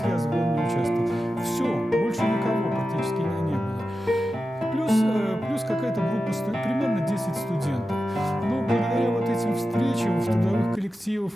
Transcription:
\new Staff \with { instrumentName = "Nylon-string guitar" } { \clef bass \time 4/4 \key c \mixolydian \tempo 4 = 112 << { r8 f'4 d'4. d'8 bes'8 | <g c' e' g'>8 e'4 c'4. c'8 bes'8 | r8 e'4 c'8 r8 e'4 d'8 | r8 e'4 c'2~ c'8 |
<f d' f' bes'>8 f'4 d'2~ d'8 | } \\ { bes,4 f4 bes,8 f4. | c4 g4 g,8 g4. | c4 a4 c4 g4 | c4 g4 g,8 g8 d8 c8 |
bes,4 f4 bes,8 f8 a,8 bes,8 | } >> }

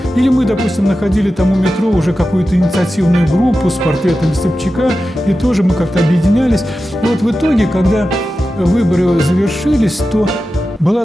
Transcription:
<<
  \new Staff \with { instrumentName = "Clean electric guitar" } { \time 4/4 \key d \dorian \tempo 4 = 112 r4 <a' c'' f''>16 r4. r16 <f' a' d''>16 r8. | r4 <g' b' d''>16 r8 <g' b' d''>16 r4 <g' c'' e''>16 r8. | r4 <a' c'' f''>16 r4. r16 <a' d'' f''>16 r8. | r4 <d' g' b'>16 r8 <d' g' b'>16 r4 <g' c'' e''>16 r8. |
r4 <a' c'' f''>16 r4. r16 <a' d'' f''>16 r8. | }
  \new Staff \with { instrumentName = "Upright piano" } { \time 4/4 \key d \dorian <c' f' a' c''>8 r16 <c' f' a' c''>8 r16 <d' f' a' d''>8. r16 <d' f' a' d''>8. r16 <d' f' a' d''>8 | <d' g' b' d''>8 r16 <d' g' b' d''>8 r16 <d' g' b' d''>8 <c' e' g' c''>8 <c' e' g' c''>8. r16 <c' e' g' c''>8 | <c' f' a' c''>8 r16 <c' f' a' c''>8 r16 <d' f' a' d''>8. r16 <d' e' f' a' d''>8. r16 <d' f' a' d''>8 | <d' g' b' d''>8 r16 <d' g' b' d''>8 r16 <d' g' b' d''>8 <c' e' g' c''>8 <c' e' g' c''>8. r16 <c' e' g' c''>8 |
<c' f' a' c''>8 r16 <c' f' a' c''>8 r16 <d' f' a' d''>8. r16 <d' f' a' d''>8. r16 <d' f' a' d''>8 | }
  \new Staff \with { instrumentName = "Saxophone section" } { \time 4/4 \key d \dorian r2 r8 <f d' a'>16 r16 <f d' a'>8. r16 | r2 r8 <g e' c''>16 r16 <g e' c''>8. r16 | r2 r8 <f d' a'>16 r16 <f d' a'>8. r16 | r2 r8 <e c' g'>16 r16 <e c' g'>8. r16 |
r2 r8 <f d' a'>16 r16 <f d' a'>8. r16 | }
  \new Staff \with { instrumentName = "Tonewheel organ" } { \time 4/4 \key d \dorian << { a'1 | g'1 | a'4. a'2~ a'8 | g'2 g'2 |
a'1 | } \\ { c'4. d'2~ d'8 | b2 c'2~ | c'4. d'2~ d'8 | b2 c'2~ |
c'4. d'2~ d'8 | } >> }
  \new Staff \with { instrumentName = "Tonewheel organ" } { \clef bass \time 4/4 \key d \dorian << { a1 | g1 | a1 | g1 |
a1 | } \\ { f4. f2~ f8 | d2 e2 | f1 | d2 e2 |
f1 | } >> }
  \new Staff \with { instrumentName = "Fingered electric bass" } { \clef bass \time 4/4 \key d \dorian f,,8 c,8 f,8 d,4 b,,8. r16 a,,16 aes,,16 | g,,8 d,8 g,8 d,8 c,8 b,,4 c,8 | f,,8 c,8 f,8 d,4 b,,8. r16 a,,16 aes,,16 | g,,8 d,8 g,8 d,8 c,8 b,,8. r16 c,16 g,,16 |
f,,8 c,8 f,8 d,4 b,,8. r16 a,,16 aes,,16 | }
  \new DrumStaff \with { instrumentName = "Drums" } \drummode { \time 4/4 <hh bd>16 hh16 hh8 <hh sn>8 hh8 <hh bd>8 <hh bd>16 sn16 <hh sn>8 <hho bd>8 | <hh bd>8 <hh bd>16 sn16 <hh sn>8 hh8 <hh bd>8 <hh bd>8 r16 sn16 sn16 sn16 | <hh bd>8 hh8 <hh sn>8 hh8 <hh bd>8 <hh bd>8 <hh sn>8 <hh bd>8 | <hh bd>16 hh16 hh8 <hh sn>8 hh8 <hh bd>8 <hh bd>8 <hh sn>8 <hh bd sn>8 |
<hh bd>16 hh16 hh16 sn16 <hh sn>8 hh8 <hh bd>8 <hh bd>8 <hh sn>8 <hh bd>8 | }
>>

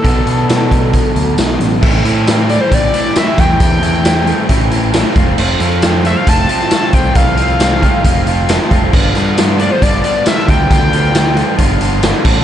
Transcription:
<<
  \new Staff \with { instrumentName = "Analog synth lead" } { \time 4/4 \key a \minor \tempo 4 = 135 a'2. r4 | r4. d''16 c''16 d''8 d''8 e''8 g''8 | g''2 r2 | r4. e''16 f''16 a''8. a''8. g''8 |
f''2.~ f''8 r8 | r4. d''16 c''16 d''8 d''8 e''8 g''8 | g''2 r2 | }
  \new Staff \with { instrumentName = "Overdriven electric guitar" } { \time 4/4 \key a \minor <b, fis b d' fis'>1 | <a, e a c' e'>8 <a, e a c' e'>8 <a, e a c' e'>8 <a, e a c' e'>8 <a, e a c' e'>8 <a, e a c' e'>8 <a, e a c' e'>8 <a, e a c' e'>8 | <a, e a c' e'>8 <a, e a c' e'>8 <a, e a c' e'>8 <a, e a c' e'>8 <a, e a c' e'>8 <a, e a c' e'>8 <a, e a c' e'>8 <f a c' f'>8 | <f a c' f'>8 <f a c' f'>8 <f a c' f'>8 <f a c' f'>8 <f a c' f'>8 <f a c' f'>8 <f a c' f'>8 <f a c' f'>8 |
<f a c' f'>8 <f a c' f'>8 <f a c' f'>8 <f a c' f'>8 <f a c' f'>8 <f a c' f'>8 <f a c' f'>8 <f a c' f'>8 | <g, d f b f'>8 <g, d f b f'>8 <g, d f b f'>8 <g, d f b f'>8 <g, d f b f'>8 <g, d f b f'>8 <g, d f b f'>8 <g, d f b f'>8 | <g, d f b f'>8 <g, d f b f'>8 <g, d f b f'>8 <g, d f b f'>8 <g, d f b f'>8 <g, d f b f'>8 <g, d f b f'>8 <a, d a d' f'>8 | }
  \new Staff \with { instrumentName = "Picked electric bass" } { \clef bass \time 4/4 \key a \minor b,,8 b,2 d,8 b,,8 a,,8 | a,,8 a,4. a,,8 r4 e,8 | e,2 a,,4. f,,8 | f,,8 f,4. f,,8 r4 c,8 |
c,2 f,,4. f,,8 | g,,8 g,4. g,,8 r4 d,8 | d,2 g,,4. a,,8 | }
  \new DrumStaff \with { instrumentName = "Drums" } \drummode { \time 4/4 <hh bd>8 hh8 <hh sn tamb>8 <hh bd>8 <hh bd>8 hh8 <hh sn tamb>8 hh8 | <cymc bd>8 hh8 <hh sn tamb>8 hh8 <hh bd>8 hh16 sn16 <hh sn tamb>8 <hh bd>8 | <hh bd>8 hh8 <hh sn tamb>8 hh8 <hh bd>8 hh8 <hh sn tamb>8 <hh bd>8 | cymc8 hh8 <hh sn tamb>8 hh8 <hh bd>8 hh16 sn16 <hh sn tamb>8 <hh bd>8 |
<hh bd>8 hh8 <hh sn tamb>8 <hh bd>8 <hh bd>8 hh8 <hh sn tamb>8 <hh bd>8 | <cymc bd>8 hh8 <hh sn tamb>8 hh8 <hh bd>8 hh8 <hh sn tamb>8 <hh bd>8 | <hh bd>8 hh8 <hh sn tamb>8 hh8 <hh bd>8 hh8 <hh sn tamb>8 <cymc bd>8 | }
>>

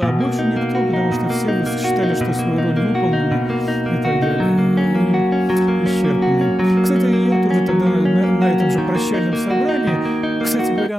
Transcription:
\new Staff \with { instrumentName = "Clean electric guitar" } { \time 6/8 \key b \major \tempo 4. = 55 b,16 ais16 dis'16 ais16 fis'16 dis'16 b,16 ais16 dis'16 ais16 fis'16 dis'16 | b,16 ais16 dis'16 ais16 fis'16 dis'16 b,16 ais16 dis'16 ais16 fis'16 dis'16 | fis16 ais16 cis'16 ais16 fis'16 cis'16 fis16 ais16 cis'16 ais16 fis'16 cis'16 | fis16 ais16 cis'16 ais16 fis'16 cis'16 fis16 ais16 cis'16 ais16 fis'16 cis'16 |
dis16 ais16 dis'16 ais16 fis'16 dis'16 dis16 ais16 dis'16 ais16 fis'16 dis'16 | }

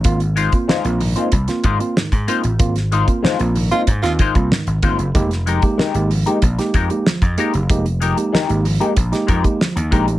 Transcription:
<<
  \new Staff \with { instrumentName = "Tenor saxophone" } { \time 4/4 \key f \minor \tempo 4 = 94 r1 | r4. r16 f'16 r16 f'16 r4. | r1 | r1 | }
  \new Staff \with { instrumentName = "Clean electric guitar" } { \time 4/4 \key f \minor r8 <aes ees' f' c''>16 r16 <aes ees' f' c''>16 r8 <aes ees' f' c''>16 r8 <aes ees' f' c''>16 r8. <aes ees' f' c''>16 r16 | r8 <aes ees' f' c''>16 r16 <aes ees' f' c''>16 r8 <aes ees' f' c''>16 r8 <aes ees' f' c''>16 r8. <aes ees' f' c''>16 r16 | r8 <aes ees' g' bes'>16 r16 <aes ees' g' bes'>16 r8 <aes ees' g' bes'>16 r8 <aes ees' g' bes'>16 r8. <aes ees' g' bes'>16 r16 | r8 <aes ees' g' bes'>16 r16 <aes ees' g' bes'>16 r8 <aes ees' g' bes'>16 r8 <aes ees' g' bes'>16 r8. <aes ees' g' bes'>16 r16 | }
  \new Staff \with { instrumentName = "Tine electric piano" } { \time 4/4 \key f \minor <bes c' f'>16 r16 <aes, ees>16 <bes c' f'>16 r16 <bes c' f'>16 <aes, ees>16 <bes c' f'>16 r16 <bes c' f'>16 <aes, ees>16 <bes c' f'>16 <aes, ees>16 r16 <bes c' f'>16 <c' f'>16 | <bes c' f'>16 r16 <aes, ees>16 <bes c' f'>16 r16 <bes c' f'>16 <aes, ees>16 <bes c' f'>16 r16 <bes c' f'>16 <aes, ees>16 <bes c' f'>16 <aes, ees>16 r16 <bes c' f'>16 <c' f'>16 | <aes bes ees' g'>16 r16 f16 <aes bes ees' g'>16 r16 <aes bes ees' g'>16 f16 <aes bes ees' g'>16 r16 <aes bes ees' g'>16 f16 <aes bes ees' g'>16 f16 r16 <aes bes ees' g'>16 <ees' g'>16 | <aes bes ees' g'>16 r16 f16 <aes bes ees' g'>16 r16 <aes bes ees' g'>16 f16 <aes bes ees' g'>16 r16 <aes bes ees' g'>16 f16 <aes bes ees' g'>16 f16 r16 <aes bes ees' g'>16 <ees' g'>16 | }
  \new Staff \with { instrumentName = "Slap bass" } { \clef bass \time 4/4 \key f \minor aes,,8. r8 bes,,8 r16 c,16 r16 aes,16 r8 aes,16 r16 a,,16 | aes,,8. r8 bes,,8 r16 aes,16 ees,16 r16 c,16 r16 aes,,16 g,,16 ges,,16 | f,,8. r8 aes,,8 r16 bes,,16 r16 f,16 r8 f,16 r16 ges,,16 | f,,8. r8 aes,,8 r16 bes,,16 r16 f,16 r8 ees,16 bes,,16 a,,16 | }
  \new DrumStaff \with { instrumentName = "Drums" } \drummode { \time 4/4 <hh bd>16 hh16 hh16 <hh bd>16 sn16 hh16 hho16 hh16 <hh bd>16 <hh sn>16 <hh bd>16 hh16 sn16 <hh bd>16 hh16 hh16 | <hh bd>16 <hh sn>16 hh16 <hh bd>16 sn16 hh16 hho16 hh16 <hh bd>16 <hh sn>16 <hh bd>16 <hh bd>16 sn16 hh16 <hh bd>16 hh16 | <hh bd>16 <hh sn>16 hh16 <hh bd>16 sn16 hh16 hho16 hh16 <hh bd>16 <hh sn>16 <hh bd>16 hh16 sn16 <hh bd>16 hh16 hh16 | <hh bd>16 hh16 hh16 hh16 sn16 hh16 hho16 hh16 <hh bd>16 <hh sn>16 <hh bd>16 <hh bd>16 sn16 hh16 <hh bd>16 hh16 | }
>>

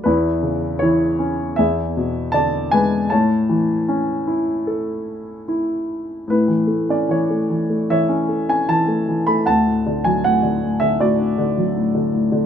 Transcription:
<<
  \new Staff \with { instrumentName = "Grand piano" } { \time 4/4 \key a \major \tempo 4 = 77 << { b'4 cis''4 e''4 a''8 gis''8 | a''2. r4 | b'8. d''16 cis''4 e''8. gis''16 a''8. b''16 | a''8. gis''16 fis''8. e''16 d''4. r8 | } \\ { e'4 e'4 gis'4 d''8 b'8 | cis''2. r4 | e'2 cis''2 | fis''2 fis'2 | } >> }
  \new Staff \with { instrumentName = "Grand piano" } { \clef bass \time 4/4 \key a \major e,8 cis8 e8 cis'8 e,8 b,8 d8 gis8 | a,8 e8 cis'8 e'8 a'4 e'4 | a,16 e16 a16 cis'16 e16 a16 e16 a16 e16 cis'16 a16 cis'16 e16 a16 e16 a16 | d,16 a,16 d16 fis16 a,16 d16 a,16 d16 a,16 d'16 d16 fis16 a,16 d16 a,16 d16 | }
>>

